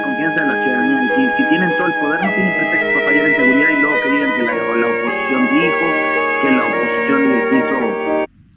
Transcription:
Already playing: grand piano G#2, violin G#5
0.19 grand piano D#3
0.48 grand piano G#3
0.79 grand piano D#4
1.09 grand piano B4
1.40 grand piano D#4
1.69 grand piano B4
1.96 grand piano D#4
2.23 grand piano G#2, cello G#4, violin E5
2.54 grand piano D#3
2.81 grand piano G#3, cello A#4
3.09 grand piano D#4
3.38 cello B4, grand piano B4
3.66 grand piano D#4
3.92 grand piano B4, violin D#5
4.23 grand piano D#4
4.48 grand piano A#1, cello A#4, violin C#5
4.79 grand piano A#2
5.07 grand piano G3, cello G#4
5.35 grand piano D#4
5.62 cello G4, grand piano A#4
5.89 grand piano D#4
6.15 cello G#4, grand piano A#4
6.43 grand piano D#4
6.69 grand piano A#1, cello A#4
6.97 grand piano A#2
7.24 grand piano G3
7.52 grand piano D#4
7.80 cello G4, grand piano A#4
8.06 grand piano D#4

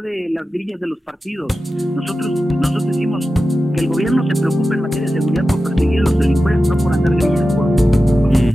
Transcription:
1.21 analog synth pad D3 F3 A3 C4 F4, cabasa
1.50 muted conga, low conga, cabasa
1.65 cabasa
1.79 cabasa
2.07 cabasa
2.22 cabasa
2.36 cabasa
2.50 high conga
2.64 high conga, cabasa
2.79 cabasa
2.93 cabasa
3.22 cabasa
3.36 muted conga, low conga, cabasa
3.49 analog synth pad G4, cabasa
3.78 muted conga, cabasa
3.94 cabasa
4.06 high conga, cabasa
4.35 cabasa
4.50 cabasa
4.64 cabasa
4.92 muted conga, cabasa
5.07 cabasa
5.21 cabasa
5.36 muted conga, high conga
5.49 muted conga, low conga, cabasa
5.65 cabasa
5.76 fretless electric bass D2, analog synth pad C3 G3 F4, synth keys D3 G3 C4 F4 A4, cabasa
6.06 muted conga, low conga, cabasa
6.22 cabasa
6.36 cabasa
6.65 cabasa
6.79 cabasa
6.93 cabasa
7.07 high conga
7.20 synth keys D3 G3 C4 F4 D5, high conga, cabasa
7.36 cabasa
7.50 cabasa
7.77 fretless electric bass A1, synth keys D3 G3 C4 F4 A4, cabasa
7.93 muted conga, low conga, cabasa
8.05 synth keys D3 G3 C4 F4 A4, analog synth pad G4, cabasa
8.35 muted conga, low conga, cabasa

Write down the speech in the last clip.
de las grillas de los partidos. Nosotros nosotros decimos que el gobierno se preocupe en materia de seguridad por perseguir a los delincuentes, no por andar grillando.